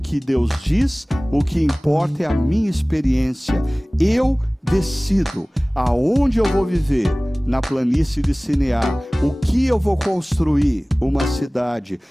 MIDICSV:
0, 0, Header, 1, 4, 480
1, 0, Start_track
1, 0, Key_signature, 1, "major"
1, 0, Tempo, 594059
1, 1857, Time_signature, 4, 2, 24, 8
1, 9274, End_track
2, 0, Start_track
2, 0, Title_t, "Synth pluck"
2, 0, Program_c, 0, 84
2, 0, Note_on_c, 0, 57, 92
2, 0, Note_on_c, 0, 60, 87
2, 0, Note_on_c, 0, 62, 87
2, 0, Note_on_c, 0, 66, 102
2, 464, Note_off_c, 0, 57, 0
2, 465, Note_off_c, 0, 60, 0
2, 465, Note_off_c, 0, 62, 0
2, 466, Note_off_c, 0, 66, 0
2, 893, Note_on_c, 0, 57, 87
2, 895, Note_on_c, 0, 60, 82
2, 896, Note_on_c, 0, 62, 79
2, 898, Note_on_c, 0, 66, 96
2, 1375, Note_off_c, 0, 57, 0
2, 1376, Note_off_c, 0, 60, 0
2, 1377, Note_off_c, 0, 62, 0
2, 1378, Note_off_c, 0, 66, 0
2, 1854, Note_on_c, 0, 57, 85
2, 1856, Note_on_c, 0, 60, 78
2, 1857, Note_on_c, 0, 62, 80
2, 1858, Note_on_c, 0, 64, 97
2, 2336, Note_off_c, 0, 57, 0
2, 2337, Note_off_c, 0, 60, 0
2, 2337, Note_off_c, 0, 62, 0
2, 2338, Note_off_c, 0, 64, 0
2, 2815, Note_on_c, 0, 57, 86
2, 2816, Note_on_c, 0, 60, 77
2, 2817, Note_on_c, 0, 62, 79
2, 2819, Note_on_c, 0, 66, 96
2, 3296, Note_off_c, 0, 57, 0
2, 3296, Note_off_c, 0, 60, 0
2, 3297, Note_off_c, 0, 62, 0
2, 3298, Note_off_c, 0, 66, 0
2, 3775, Note_on_c, 0, 59, 87
2, 3776, Note_on_c, 0, 62, 80
2, 3777, Note_on_c, 0, 66, 79
2, 3778, Note_on_c, 0, 67, 81
2, 3779, Note_on_c, 0, 71, 95
2, 4256, Note_off_c, 0, 59, 0
2, 4257, Note_off_c, 0, 62, 0
2, 4257, Note_off_c, 0, 66, 0
2, 4258, Note_off_c, 0, 67, 0
2, 4258, Note_off_c, 0, 71, 0
2, 5216, Note_on_c, 0, 59, 91
2, 5217, Note_on_c, 0, 62, 83
2, 5217, Note_on_c, 0, 66, 85
2, 5219, Note_on_c, 0, 67, 86
2, 5220, Note_on_c, 0, 69, 101
2, 5456, Note_off_c, 0, 59, 0
2, 5457, Note_off_c, 0, 62, 0
2, 5457, Note_off_c, 0, 66, 0
2, 5458, Note_off_c, 0, 67, 0
2, 5459, Note_off_c, 0, 69, 0
2, 5696, Note_on_c, 0, 59, 89
2, 5697, Note_on_c, 0, 62, 76
2, 5697, Note_on_c, 0, 66, 78
2, 5698, Note_on_c, 0, 67, 81
2, 5700, Note_on_c, 0, 74, 98
2, 6177, Note_off_c, 0, 59, 0
2, 6177, Note_off_c, 0, 62, 0
2, 6177, Note_off_c, 0, 66, 0
2, 6178, Note_off_c, 0, 67, 0
2, 6179, Note_off_c, 0, 74, 0
2, 7135, Note_on_c, 0, 59, 95
2, 7136, Note_on_c, 0, 62, 88
2, 7137, Note_on_c, 0, 66, 88
2, 7137, Note_on_c, 0, 67, 83
2, 7139, Note_on_c, 0, 71, 102
2, 7366, Note_off_c, 0, 62, 0
2, 7366, Note_off_c, 0, 66, 0
2, 7374, Note_on_c, 0, 60, 97
2, 7375, Note_on_c, 0, 62, 83
2, 7376, Note_off_c, 0, 59, 0
2, 7376, Note_on_c, 0, 66, 83
2, 7377, Note_off_c, 0, 67, 0
2, 7377, Note_on_c, 0, 69, 89
2, 7378, Note_off_c, 0, 71, 0
2, 7378, Note_on_c, 0, 72, 102
2, 8143, Note_off_c, 0, 60, 0
2, 8144, Note_off_c, 0, 62, 0
2, 8144, Note_off_c, 0, 66, 0
2, 8145, Note_off_c, 0, 69, 0
2, 8145, Note_off_c, 0, 72, 0
2, 9054, Note_on_c, 0, 60, 96
2, 9056, Note_on_c, 0, 62, 87
2, 9056, Note_on_c, 0, 66, 83
2, 9057, Note_on_c, 0, 69, 84
2, 9058, Note_on_c, 0, 72, 102
2, 9274, Note_off_c, 0, 60, 0
2, 9274, Note_off_c, 0, 62, 0
2, 9274, Note_off_c, 0, 66, 0
2, 9274, Note_off_c, 0, 69, 0
2, 9274, Note_off_c, 0, 72, 0
2, 9274, End_track
3, 0, Start_track
3, 0, Title_t, "FM bass"
3, 0, Program_c, 1, 39
3, 0, Note_on_c, 1, 38, 101
3, 99, Note_off_c, 1, 38, 0
3, 296, Note_on_c, 1, 38, 85
3, 457, Note_off_c, 1, 38, 0
3, 537, Note_on_c, 1, 33, 108
3, 697, Note_off_c, 1, 33, 0
3, 898, Note_on_c, 1, 33, 103
3, 1139, Note_off_c, 1, 33, 0
3, 1257, Note_on_c, 1, 38, 85
3, 1418, Note_off_c, 1, 38, 0
3, 1497, Note_on_c, 1, 50, 90
3, 1738, Note_off_c, 1, 50, 0
3, 1858, Note_on_c, 1, 38, 105
3, 2098, Note_off_c, 1, 38, 0
3, 2216, Note_on_c, 1, 38, 84
3, 2377, Note_off_c, 1, 38, 0
3, 2459, Note_on_c, 1, 33, 104
3, 2619, Note_off_c, 1, 33, 0
3, 2818, Note_on_c, 1, 33, 104
3, 3059, Note_off_c, 1, 33, 0
3, 3178, Note_on_c, 1, 38, 89
3, 3338, Note_off_c, 1, 38, 0
3, 3419, Note_on_c, 1, 33, 92
3, 3659, Note_off_c, 1, 33, 0
3, 3776, Note_on_c, 1, 31, 104
3, 4258, Note_off_c, 1, 31, 0
3, 4496, Note_on_c, 1, 31, 87
3, 4818, Note_off_c, 1, 31, 0
3, 4976, Note_on_c, 1, 31, 92
3, 5057, Note_off_c, 1, 31, 0
3, 5095, Note_on_c, 1, 31, 89
3, 5337, Note_off_c, 1, 31, 0
3, 5456, Note_on_c, 1, 31, 89
3, 5617, Note_off_c, 1, 31, 0
3, 5697, Note_on_c, 1, 31, 106
3, 6179, Note_off_c, 1, 31, 0
3, 6416, Note_on_c, 1, 31, 93
3, 6738, Note_off_c, 1, 31, 0
3, 6896, Note_on_c, 1, 31, 94
3, 6977, Note_off_c, 1, 31, 0
3, 7018, Note_on_c, 1, 36, 88
3, 7259, Note_off_c, 1, 36, 0
3, 7377, Note_on_c, 1, 38, 90
3, 7537, Note_off_c, 1, 38, 0
3, 7616, Note_on_c, 1, 38, 102
3, 8099, Note_off_c, 1, 38, 0
3, 8336, Note_on_c, 1, 38, 92
3, 8657, Note_off_c, 1, 38, 0
3, 8816, Note_on_c, 1, 38, 97
3, 8896, Note_off_c, 1, 38, 0
3, 8939, Note_on_c, 1, 35, 86
3, 9179, Note_off_c, 1, 35, 0
3, 9274, End_track
4, 0, Start_track
4, 0, Title_t, "Drums"
4, 176, Note_on_c, 9, 42, 84
4, 257, Note_off_c, 9, 42, 0
4, 415, Note_on_c, 9, 39, 120
4, 417, Note_on_c, 9, 42, 93
4, 418, Note_on_c, 9, 54, 92
4, 496, Note_off_c, 9, 39, 0
4, 497, Note_off_c, 9, 42, 0
4, 499, Note_off_c, 9, 54, 0
4, 656, Note_on_c, 9, 36, 91
4, 657, Note_on_c, 9, 42, 81
4, 737, Note_off_c, 9, 36, 0
4, 738, Note_off_c, 9, 42, 0
4, 898, Note_on_c, 9, 36, 106
4, 898, Note_on_c, 9, 42, 88
4, 978, Note_off_c, 9, 42, 0
4, 979, Note_off_c, 9, 36, 0
4, 1134, Note_on_c, 9, 42, 85
4, 1136, Note_on_c, 9, 36, 98
4, 1215, Note_off_c, 9, 42, 0
4, 1217, Note_off_c, 9, 36, 0
4, 1375, Note_on_c, 9, 39, 119
4, 1375, Note_on_c, 9, 42, 104
4, 1377, Note_on_c, 9, 54, 95
4, 1456, Note_off_c, 9, 39, 0
4, 1456, Note_off_c, 9, 42, 0
4, 1458, Note_off_c, 9, 54, 0
4, 1616, Note_on_c, 9, 46, 80
4, 1696, Note_off_c, 9, 46, 0
4, 3776, Note_on_c, 9, 42, 97
4, 3777, Note_on_c, 9, 36, 115
4, 3777, Note_on_c, 9, 49, 103
4, 3857, Note_off_c, 9, 42, 0
4, 3858, Note_off_c, 9, 36, 0
4, 3858, Note_off_c, 9, 49, 0
4, 4016, Note_on_c, 9, 42, 87
4, 4097, Note_off_c, 9, 42, 0
4, 4255, Note_on_c, 9, 39, 122
4, 4256, Note_on_c, 9, 42, 86
4, 4256, Note_on_c, 9, 54, 93
4, 4335, Note_off_c, 9, 39, 0
4, 4337, Note_off_c, 9, 42, 0
4, 4337, Note_off_c, 9, 54, 0
4, 4496, Note_on_c, 9, 36, 92
4, 4498, Note_on_c, 9, 42, 86
4, 4577, Note_off_c, 9, 36, 0
4, 4579, Note_off_c, 9, 42, 0
4, 4738, Note_on_c, 9, 36, 106
4, 4738, Note_on_c, 9, 42, 95
4, 4819, Note_off_c, 9, 36, 0
4, 4819, Note_off_c, 9, 42, 0
4, 4975, Note_on_c, 9, 42, 84
4, 4976, Note_on_c, 9, 36, 99
4, 5055, Note_off_c, 9, 42, 0
4, 5057, Note_off_c, 9, 36, 0
4, 5215, Note_on_c, 9, 42, 105
4, 5216, Note_on_c, 9, 39, 126
4, 5217, Note_on_c, 9, 54, 99
4, 5296, Note_off_c, 9, 42, 0
4, 5297, Note_off_c, 9, 39, 0
4, 5297, Note_off_c, 9, 54, 0
4, 5456, Note_on_c, 9, 46, 84
4, 5537, Note_off_c, 9, 46, 0
4, 5696, Note_on_c, 9, 42, 98
4, 5697, Note_on_c, 9, 36, 110
4, 5777, Note_off_c, 9, 42, 0
4, 5778, Note_off_c, 9, 36, 0
4, 5936, Note_on_c, 9, 42, 88
4, 6017, Note_off_c, 9, 42, 0
4, 6175, Note_on_c, 9, 39, 116
4, 6176, Note_on_c, 9, 42, 90
4, 6177, Note_on_c, 9, 54, 93
4, 6256, Note_off_c, 9, 39, 0
4, 6257, Note_off_c, 9, 42, 0
4, 6258, Note_off_c, 9, 54, 0
4, 6416, Note_on_c, 9, 36, 96
4, 6418, Note_on_c, 9, 42, 86
4, 6497, Note_off_c, 9, 36, 0
4, 6499, Note_off_c, 9, 42, 0
4, 6658, Note_on_c, 9, 36, 105
4, 6659, Note_on_c, 9, 42, 88
4, 6739, Note_off_c, 9, 36, 0
4, 6740, Note_off_c, 9, 42, 0
4, 6895, Note_on_c, 9, 42, 86
4, 6896, Note_on_c, 9, 36, 98
4, 6975, Note_off_c, 9, 42, 0
4, 6977, Note_off_c, 9, 36, 0
4, 7134, Note_on_c, 9, 42, 108
4, 7135, Note_on_c, 9, 39, 120
4, 7137, Note_on_c, 9, 54, 95
4, 7215, Note_off_c, 9, 42, 0
4, 7216, Note_off_c, 9, 39, 0
4, 7218, Note_off_c, 9, 54, 0
4, 7376, Note_on_c, 9, 46, 82
4, 7377, Note_on_c, 9, 36, 102
4, 7457, Note_off_c, 9, 46, 0
4, 7458, Note_off_c, 9, 36, 0
4, 7615, Note_on_c, 9, 42, 100
4, 7616, Note_on_c, 9, 36, 108
4, 7696, Note_off_c, 9, 42, 0
4, 7697, Note_off_c, 9, 36, 0
4, 7855, Note_on_c, 9, 42, 91
4, 7936, Note_off_c, 9, 42, 0
4, 8095, Note_on_c, 9, 39, 123
4, 8096, Note_on_c, 9, 42, 90
4, 8098, Note_on_c, 9, 54, 94
4, 8176, Note_off_c, 9, 39, 0
4, 8177, Note_off_c, 9, 42, 0
4, 8179, Note_off_c, 9, 54, 0
4, 8336, Note_on_c, 9, 36, 93
4, 8337, Note_on_c, 9, 42, 82
4, 8417, Note_off_c, 9, 36, 0
4, 8418, Note_off_c, 9, 42, 0
4, 8578, Note_on_c, 9, 36, 104
4, 8578, Note_on_c, 9, 42, 92
4, 8659, Note_off_c, 9, 36, 0
4, 8659, Note_off_c, 9, 42, 0
4, 8814, Note_on_c, 9, 42, 85
4, 8816, Note_on_c, 9, 36, 99
4, 8894, Note_off_c, 9, 42, 0
4, 8897, Note_off_c, 9, 36, 0
4, 9055, Note_on_c, 9, 42, 104
4, 9056, Note_on_c, 9, 39, 120
4, 9058, Note_on_c, 9, 54, 97
4, 9136, Note_off_c, 9, 42, 0
4, 9137, Note_off_c, 9, 39, 0
4, 9138, Note_off_c, 9, 54, 0
4, 9274, End_track
0, 0, End_of_file